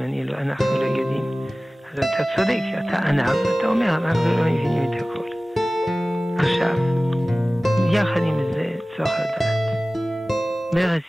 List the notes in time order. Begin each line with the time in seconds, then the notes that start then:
0.59 C3 G3 E4 G4 C5
1.49 muted steel-string acoustic guitar stroke
2.02 E5
2.37 G3 E5
2.89 E4
3.25 C5, muted steel-string acoustic guitar stroke
3.33 A#4
3.45 C5
3.77 G4
4.11 A#2 A#4
4.65 F4
4.99 muted steel-string acoustic guitar stroke
5.56 A4
5.87 F3
6.43 A#4
6.76 C3
7.28 A#2
7.63 A2 C5
8.17 A4
8.53 muted steel-string acoustic guitar stroke
9.05 E5
9.40 A2 E5
9.95 E4
10.29 C5, muted steel-string acoustic guitar stroke
10.83 A4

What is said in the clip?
אני לא, אנחנו לא יודעים. אז אתה צודק, אתה ענב, אתה אומר, אנחנו לא מבינים את הכל. עכשיו, יחד עם זה צריך לדעת, בארץ